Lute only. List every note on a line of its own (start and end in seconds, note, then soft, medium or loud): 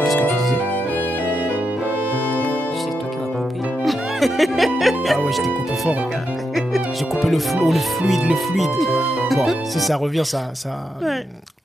0.00 0.26 D3 medium
0.00 0.84 B3 medium
0.00 0.84 F4 medium
0.00 0.85 B4 medium
0.30 0.56 B2 medium
0.59 0.86 G2 medium
0.84 1.75 D4 medium
0.84 1.75 E4 medium
0.84 1.76 B4 soft
0.89 1.16 E2 medium
1.19 1.46 F2 medium
1.50 1.77 G#2 medium
1.77 3.57 C4 medium
1.77 3.58 E4 medium
1.77 3.59 A4 medium
1.81 2.08 A2 medium
2.12 2.39 C3 medium
2.42 2.69 D3 medium
2.72 2.99 E3 soft
3.02 3.30 C3 medium
3.32 3.60 B2 medium
3.58 4.46 C4 soft
3.58 4.47 E4 soft
3.58 4.48 G4 soft
3.63 3.90 C3 soft
3.93 4.19 A2 soft
4.23 4.49 F2 soft
4.47 5.34 C4 soft
4.47 5.35 E4 soft
4.47 5.36 G4 soft
4.52 4.78 E2 soft
4.80 5.07 F2 soft
5.09 5.36 G2 soft
5.35 5.93 A3 soft
5.35 5.94 C4 soft
5.35 7.10 F4 soft
5.39 5.65 F2 soft
5.68 5.94 A2 soft
5.97 6.23 B2 soft
6.26 6.53 C3 soft
6.54 6.82 B2 soft
6.85 7.11 C3 soft
7.10 7.40 A3 soft
7.10 7.97 D4 soft
7.10 7.98 F4 soft
7.14 7.41 D3 soft
7.43 7.70 C3 soft
7.73 7.99 A2 soft
8.00 8.28 B2 soft
8.00 8.85 D4 soft
8.00 8.85 F4 soft
8.31 8.57 C3 soft
8.59 8.85 D3 medium
8.85 9.14 C3 soft
8.85 9.88 C4 soft
8.85 9.88 E4 soft
9.17 9.43 B2 soft
9.45 9.71 A2 soft
9.74 9.88 G2 soft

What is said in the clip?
Qu'est-ce que tu disais? C'est toi qui m'as coupé. Ah ouais, je t'ai coupé fort là. hein. J'ai coupé le flot, le fluide, le fluide. Bon, si ça revient, ça, ça,